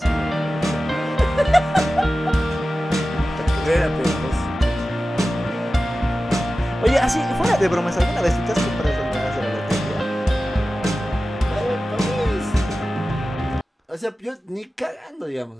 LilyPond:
<<
  \new Staff \with { instrumentName = "Lead electric guitar" } { \time 4/4 \key f \dorian \tempo 4 = 106 f''8 d''4 c''8 c''8 d''4 bes'8 | bes'2. r4 | d''2 f''2 | g''4. r8 f''4 d''8 ees''8 |
f''8 d''4 c''8 c''2~ | c''2. r4 | }
  \new Staff \with { instrumentName = "Overdriven electric guitar" } { \time 4/4 \key f \dorian <ees g bes g' bes'>8 <ees g bes g' bes'>8 <ees g bes g' bes'>8 <ees g bes g' bes'>8 <ees g bes g' bes'>8 <ees g bes g' bes'>8 <ees g bes g' bes'>8 <ees g bes g' bes'>8 | <ees g bes g' bes'>8 <ees g bes g' bes'>8 <ees g bes g' bes'>8 <ees g bes g' bes'>8 <ees g bes g' bes'>8 <ees g bes g' bes'>8 <ees g bes g' bes'>8 <ees g bes g' bes'>8 | <bes, f bes d' f' bes'>8 <bes, f bes d' f' bes'>8 <bes, f bes d' f' bes'>8 <bes, f bes d' f' bes'>8 <bes, f bes d' f' bes'>8 <bes, f bes d' f' bes'>8 <bes, f bes d' f' bes'>8 <bes, f bes d' f' bes'>8 | <bes, f bes d' f' bes'>8 <bes, f bes d' f' bes'>8 <bes, f bes d' f' bes'>8 <bes, f bes d' f' bes'>8 <bes, f bes d' f' bes'>8 <bes, f bes d' f' bes'>8 <bes, f bes d' f' bes'>8 <aes c' f' c''>8 |
<aes c' f' c''>8 <aes c' f' c''>8 <aes c' f' c''>8 <aes c' f' c''>8 <aes c' f' c''>8 <aes c' f' c''>8 <aes c' f' c''>8 <aes c' f' c''>8 | <aes c' f' c''>8 <aes c' f' c''>8 <aes c' f' c''>8 <aes c' f' c''>8 <aes c' f' c''>8 <aes c' f' c''>8 <aes c' f' c''>8 <aes c' f' c''>8 | }
  \new Staff \with { instrumentName = "Clean electric guitar" } { \time 4/4 \key f \dorian <g bes ees'>8 <g bes ees'>8 <g bes ees'>8 <g bes ees'>8 <g bes ees'>8 <g bes ees'>8 <g bes ees'>8 <g bes ees'>8 | <g bes ees'>8 <g bes ees'>8 <g bes ees'>8 <g bes ees'>8 <g bes ees'>8 <g bes ees'>8 <g bes ees'>8 <g bes ees'>8 | <f c' d'>8 <f c' d'>8 <f c' d'>8 <f c' d'>8 <f c' d'>8 <f c' d'>8 <f c' d'>8 <f c' d'>8 | <f c' d'>8 <f c' d'>8 <f c' d'>8 <f c' d'>8 <f c' d'>8 <f c' d'>8 <f c' d'>8 <f aes c' g'>8 |
<f aes c' g'>8 <f aes c' g'>8 <f aes c' g'>8 <f aes c' g'>8 <f aes c' g'>8 <f aes c' g'>8 <f aes c' g'>8 <f aes c' g'>8 | <f aes c' g'>8 <f aes c' g'>8 <f aes c' g'>8 <f aes c' g'>8 <f aes c' g'>8 <f aes c' g'>8 <f aes c' g'>8 <f aes c' g'>8 | }
  \new Staff \with { instrumentName = "Fingered electric bass" } { \clef bass \time 4/4 \key f \dorian ees,8 ees8 ees,8 ees8 ees,8 ees8 ees,8 ees8 | ees,8 ees8 ees,8 ees8 ees,8 ees8 ees,8 f,8 | bes,,8 bes,8 bes,,8 bes,8 bes,,8 bes,8 bes,,8 bes,8 | bes,,8 bes,8 bes,,8 bes,8 bes,,8 bes,8 bes,,8 aes,,8 |
aes,,8 aes,8 aes,,8 aes,8 aes,,8 aes,8 aes,,8 aes,8 | aes,,8 aes,8 aes,,8 aes,8 aes,,8 aes,8 aes,,8 c,8 | }
  \new DrumStaff \with { instrumentName = "Drums" } \drummode { \time 4/4 <cymc bd>4 <cymc sn>4 <cymc bd>8 bd8 <cymc sn>8 bd8 | <cymc bd>16 sn8. <cymc sn>8 bd8 <cymc bd>8 bd8 <cymc sn>8 bd8 | <cymc bd>16 sn8. <cymc sn>4 <cymc bd>8 bd8 <cymc sn>8 bd8 | <cymc bd>4 <cymc sn>4 <cymc bd>8 bd8 <cymc sn>8 bd8 |
cymc4 <cymc sn>4 <cymc bd>8 bd8 <cymc sn>8 bd8 | <cymc bd>16 sn8. <cymc sn>8 bd8 <bd sn>16 sn8 tommh16 toml8 tomfh16 tomfh16 | }
>>